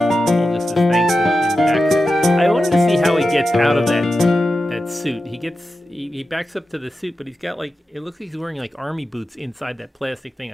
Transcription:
0.00 0.32 A#2 medium
0.00 1.31 D4 medium
0.00 0.57 A#4 medium
0.00 0.89 D5 medium
0.00 0.11 F5 medium
0.10 1.10 F5 medium
0.10 0.27 A#5 medium
0.10 shaker soft
0.27 0.75 F3 medium
0.27 shaker medium
0.60 shaker soft
0.68 shaker medium
0.76 1.30 F3 medium
0.92 1.11 A5 loud
0.92 shaker soft
1.09 2.13 A4 medium
1.09 1.57 G5 medium
1.09 shaker medium
1.25 2.87 D#4 medium
1.42 shaker soft
1.50 shaker medium
1.57 2.28 D#3 medium
1.57 1.76 F5 medium
1.67 shaker soft
1.74 1.90 G4 medium
1.74 2.08 D#5 medium
1.91 3.32 G4 medium
1.91 shaker medium
2.07 3.11 A#4 medium
2.07 2.41 G5 medium
2.07 2.11 A5 medium
2.07 shaker soft
2.23 2.71 F3 medium
2.23 shaker medium
2.40 2.54 F5 medium
2.55 2.70 D#5 medium
2.64 shaker medium
2.72 3.26 F3 medium
2.72 2.90 F5 medium
2.72 shaker soft
2.80 shaker soft
2.88 3.21 D#5 medium
2.88 shaker soft
2.96 shaker soft
3.05 3.27 A4 medium
3.05 shaker medium
3.20 4.48 A#4 medium
3.20 3.86 F5 medium
3.20 shaker soft
3.29 shaker soft
3.46 shaker medium
3.54 4.24 A#2 medium
3.70 4.81 D5 medium
3.87 5.55 D4 medium
3.87 shaker medium
4.03 4.27 F5 medium
4.12 shaker soft
4.19 8.41 F3 medium
4.19 8.44 F4 medium
4.19 shaker medium
4.28 8.49 F5 medium

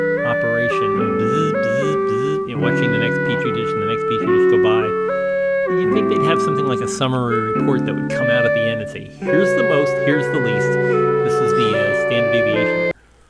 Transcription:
0.00 0.93 E3 soft
0.00 0.94 G3 soft
0.00 0.96 D4 soft
0.00 0.19 B4 medium
0.18 0.73 D5 medium
0.72 1.01 G4 medium
0.94 2.58 A2 soft
0.94 2.58 G3 soft
0.94 2.59 B3 soft
1.00 2.60 C#4 soft
1.00 1.56 A4 medium
1.54 1.85 C#5 medium
1.83 2.43 G4 medium
2.55 5.86 D3 soft
2.55 4.19 F#3 soft
2.62 4.20 C#4 soft
2.62 4.22 E4 soft
2.62 3.46 B4 medium
3.45 4.24 A4 medium
4.20 5.86 F#3 soft
4.20 5.87 C#4 soft
4.20 5.88 E4 soft
4.27 4.83 F#4 medium
4.82 5.11 A4 medium
5.09 5.69 C#5 medium
5.68 5.94 F#4 medium
5.84 7.52 A2 soft
5.88 7.54 G3 soft
5.88 7.54 C4 soft
5.93 7.55 E4 medium
5.93 6.92 G4 medium
7.31 7.61 A4 medium
7.55 9.22 D3 soft
7.55 9.21 A3 soft
7.55 9.23 C4 soft
7.55 9.23 F#4 soft
7.60 8.09 D4 medium
8.10 8.90 D5 medium
9.19 12.48 C#3 medium
9.19 12.48 G3 medium
9.19 12.52 G3 soft
9.19 12.48 F#4 medium
9.19 12.48 A4 soft
9.26 10.89 F#4 soft
9.26 10.91 B4 soft
9.26 10.13 C#5 medium
10.11 10.95 B4 medium
10.90 12.53 F#4 soft
10.90 11.75 A4 medium
10.90 12.53 B4 soft
11.74 12.54 D5 medium
12.52 12.91 F3 soft
12.52 12.91 F3 medium
12.52 12.91 D#4 medium
12.52 12.91 D#4 soft
12.52 12.91 A4 soft
12.52 12.91 A4 medium
12.52 12.91 C5 medium

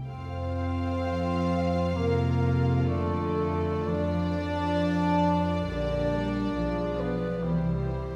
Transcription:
0.05 5.63 F2 medium
0.05 1.98 C4 medium
0.05 1.92 C4 medium
0.05 5.64 F4 medium
0.05 5.64 A4 medium
0.05 1.91 C5 medium
0.05 1.92 C5 medium
0.05 2.83 F5 medium
1.03 1.92 F3 medium
1.96 2.85 C3 medium
1.96 2.87 A#3 medium
1.96 2.87 A#4 medium
1.96 2.85 A#4 medium
2.86 3.88 D3 medium
2.86 3.86 A3 medium
2.86 3.90 A3 medium
2.86 3.88 A4 medium
2.86 7.41 D5 medium
3.88 4.35 F3 medium
3.88 5.64 D4 loud
3.88 5.67 D4 medium
3.88 5.66 D5 medium
3.88 5.40 D5 medium
4.36 5.65 F3 medium
5.67 6.53 A#1 medium
5.67 6.10 D3 medium
5.67 7.01 D4 medium
5.67 6.97 D4 loud
5.67 6.51 G4 medium
5.67 6.51 A#4 medium
5.67 6.96 D5 medium
5.67 6.97 D5 medium
6.12 6.55 G3 medium
6.55 7.42 B1 medium
6.55 7.44 F3 medium
6.55 7.41 F4 medium
6.55 7.41 G#4 medium
6.99 7.45 B3 medium
6.99 7.44 B4 medium
6.99 7.45 B4 medium
7.43 8.15 C2 soft
7.43 8.15 E3 medium
7.43 8.10 G3 medium
7.43 8.15 G3 medium
7.43 8.15 E4 soft
7.43 8.15 G4 soft
7.43 8.15 G4 medium
7.43 8.15 C5 medium

